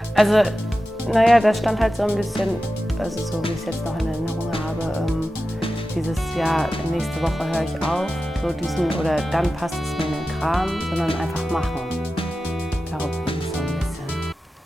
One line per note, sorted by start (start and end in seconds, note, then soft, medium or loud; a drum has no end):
0.00 0.11 A1 medium
0.00 6.14 A3 medium
0.00 10.50 A4 medium
0.00 6.14 C5 medium
0.00 1.77 E5 medium
0.04 closed hi-hat medium
0.17 0.38 A1 medium
0.17 0.36 E4 medium
0.17 snare loud
0.17 closed hi-hat medium
0.32 closed hi-hat medium
0.45 0.55 A1 loud
0.45 0.64 C4 medium
0.45 closed hi-hat loud
0.58 0.69 A1 medium
0.58 closed hi-hat medium
0.72 0.83 A3 loud
0.72 kick loud
0.72 closed hi-hat medium
0.85 closed hi-hat soft
0.99 1.20 A1 medium
0.99 1.18 C4 medium
0.99 closed hi-hat loud
1.13 closed hi-hat medium
1.26 1.37 A1 medium
1.26 1.52 E4 medium
1.26 snare loud
1.26 closed hi-hat medium
1.40 closed hi-hat medium
1.54 1.75 A1 medium
1.54 1.80 A4 medium
1.54 closed hi-hat medium
1.68 closed hi-hat medium
1.81 2.02 A1 medium
1.81 2.07 E4 medium
1.81 6.14 D5 medium
1.81 kick loud
1.81 closed hi-hat medium
1.95 closed hi-hat medium
2.08 2.29 A1 medium
2.08 2.27 C4 medium
2.08 closed hi-hat loud
2.22 closed hi-hat medium
2.35 2.57 A1 medium
2.35 2.55 A3 loud
2.35 snare loud
2.35 closed hi-hat medium
2.49 closed hi-hat medium
2.63 2.73 A1 loud
2.63 2.82 C4 medium
2.63 closed hi-hat medium
2.76 2.87 A1 medium
2.76 closed hi-hat medium
2.90 3.00 A1 medium
2.90 3.09 E4 medium
2.90 kick loud
2.90 closed hi-hat medium
3.04 closed hi-hat medium
3.17 3.38 A1 medium
3.17 3.36 A4 medium
3.17 closed hi-hat loud
3.32 closed hi-hat medium
3.44 3.55 A1 medium
3.44 3.64 E4 medium
3.44 snare loud
3.44 closed hi-hat medium
3.58 closed hi-hat medium
3.72 3.93 A1 medium
3.72 3.91 C4 medium
3.72 closed hi-hat loud
3.86 closed hi-hat medium
3.99 4.21 A1 medium
3.99 4.11 A3 loud
3.99 kick loud
3.99 closed hi-hat medium
4.13 closed hi-hat medium
4.27 4.47 A1 medium
4.27 4.46 C4 medium
4.27 closed hi-hat medium
4.40 closed hi-hat medium
4.53 4.75 A1 medium
4.53 4.80 E4 medium
4.53 snare loud
4.53 closed hi-hat medium
4.68 closed hi-hat soft
4.81 4.91 A1 loud
4.81 5.07 A4 medium
4.81 closed hi-hat medium
4.94 5.05 A1 medium
4.94 closed hi-hat medium
5.08 5.19 A1 medium
5.08 5.34 E4 loud
5.08 kick loud
5.08 closed hi-hat medium
5.22 closed hi-hat medium
5.35 5.56 A1 medium
5.35 5.55 C4 medium
5.35 closed hi-hat loud
5.49 closed hi-hat medium
5.62 5.84 A1 medium
5.62 5.82 A3 loud
5.62 snare loud
5.62 closed hi-hat medium
5.75 snare soft
5.75 closed hi-hat medium
5.89 6.11 A1 loud
5.89 6.09 C4 medium
5.89 closed hi-hat loud
6.04 closed hi-hat medium
6.16 6.38 D2 medium
6.16 6.36 D4 medium
6.16 10.50 D4 medium
6.16 6.88 F#4 loud
6.16 10.50 E5 medium
6.16 10.50 F#5 medium
6.16 kick loud
6.16 closed hi-hat medium
6.31 closed hi-hat medium
6.45 6.66 D2 medium
6.45 6.64 E4 medium
6.45 closed hi-hat medium
6.58 closed hi-hat medium
6.71 6.93 D2 medium
6.71 6.91 D4 medium
6.71 snare loud
6.71 closed hi-hat medium
6.86 closed hi-hat medium
6.99 7.10 D2 loud
6.99 7.18 A3 medium
6.99 7.70 D4 medium
6.99 closed hi-hat medium
7.13 7.23 D2 medium
7.13 closed hi-hat soft
7.26 7.37 D2 medium
7.26 7.38 F#3 loud
7.26 kick loud
7.26 closed hi-hat medium
7.40 closed hi-hat soft
7.53 7.75 D2 medium
7.53 7.73 A3 medium
7.53 closed hi-hat medium
7.67 closed hi-hat medium
7.81 7.91 D2 medium
7.81 8.52 C4 medium
7.81 8.07 D4 loud
7.81 snare loud
7.81 closed hi-hat medium
7.95 closed hi-hat medium
8.08 8.29 D2 medium
8.08 8.34 E4 medium
8.08 closed hi-hat medium
8.22 closed hi-hat soft
8.36 8.57 D2 medium
8.36 8.62 D4 medium
8.36 kick loud
8.36 closed hi-hat medium
8.49 closed hi-hat soft
8.63 8.84 D2 medium
8.63 8.82 A3 medium
8.63 8.98 C4 medium
8.63 closed hi-hat medium
8.76 closed hi-hat soft
8.90 9.11 D2 medium
8.90 9.09 F#3 loud
8.90 snare loud
8.90 closed hi-hat medium
9.04 closed hi-hat soft
9.17 9.28 D2 loud
9.17 9.36 A3 medium
9.17 9.52 C4 medium
9.17 closed hi-hat medium
9.31 9.42 D2 medium
9.31 closed hi-hat soft
9.44 9.55 D2 medium
9.44 9.64 D4 medium
9.44 kick loud
9.44 closed hi-hat medium
9.58 closed hi-hat medium
9.72 9.93 D2 medium
9.72 9.91 E4 medium
9.72 10.43 F#4 loud
9.72 closed hi-hat medium
9.85 closed hi-hat medium
9.99 10.10 D2 medium
9.99 10.18 D4 medium
9.99 snare loud
9.99 closed hi-hat medium
10.13 closed hi-hat medium
10.26 10.47 D2 medium
10.26 10.46 A3 medium
10.26 closed hi-hat medium
10.40 closed hi-hat soft
10.54 10.75 E2 medium
10.54 10.65 G3 loud
10.54 11.25 E4 loud
10.54 14.33 E4 medium
10.54 14.33 G4 medium
10.54 12.70 B4 medium
10.54 kick loud
10.54 closed hi-hat medium
10.68 closed hi-hat medium
10.80 11.02 E2 medium
10.80 11.00 B3 medium
10.80 closed hi-hat medium
10.96 closed hi-hat medium
11.08 11.29 E2 medium
11.08 11.34 E4 loud
11.08 snare loud
11.08 closed hi-hat medium
11.22 closed hi-hat soft
11.36 11.46 E2 loud
11.36 12.07 B3 medium
11.36 11.62 G4 medium
11.36 closed hi-hat loud
11.49 11.60 E2 medium
11.49 closed hi-hat soft
11.63 11.74 E2 medium
11.63 11.89 E4 loud
11.63 kick loud
11.63 closed hi-hat medium
11.77 closed hi-hat soft
11.90 12.11 E2 medium
11.90 12.09 B3 medium
11.90 closed hi-hat medium
12.05 closed hi-hat medium
12.17 12.28 E2 medium
12.17 12.36 G3 loud
12.17 12.89 B3 medium
12.17 snare loud
12.17 closed hi-hat medium
12.31 closed hi-hat medium
12.44 12.66 E2 medium
12.44 12.64 B3 medium
12.44 closed hi-hat medium
12.59 closed hi-hat medium
12.72 12.93 E2 medium
12.72 12.91 E4 medium
12.72 14.33 A4 medium
12.72 kick loud
12.72 closed hi-hat medium
12.86 closed hi-hat medium
12.99 13.20 E2 medium
12.99 13.34 B3 medium
12.99 13.18 G4 medium
12.99 closed hi-hat loud
13.12 closed hi-hat medium
13.27 13.48 E2 medium
13.27 13.46 E4 medium
13.27 snare loud
13.27 closed hi-hat medium
13.40 snare soft
13.40 closed hi-hat medium
13.54 13.64 E2 loud
13.54 13.73 B3 medium
13.54 13.89 D4 medium
13.54 closed hi-hat loud
13.68 13.78 E2 medium
13.68 closed hi-hat medium
13.81 13.92 E2 medium
13.81 13.92 G3 loud
13.81 kick loud
13.81 closed hi-hat medium
13.94 closed hi-hat medium
14.08 14.29 E2 medium
14.08 14.33 E4 medium
14.08 14.33 E4 loud
14.08 closed hi-hat loud
14.22 closed hi-hat medium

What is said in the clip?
Also, naja, da stand halt so ein bisschen, also so wie ich es jetzt noch in Erinnerung habe, ähm, dieses Jahr, nächste Woche höre ich auf, so diesen, oder dann passt es mir in den Kram, sondern einfach machen. Darum ging es so ein bisschen.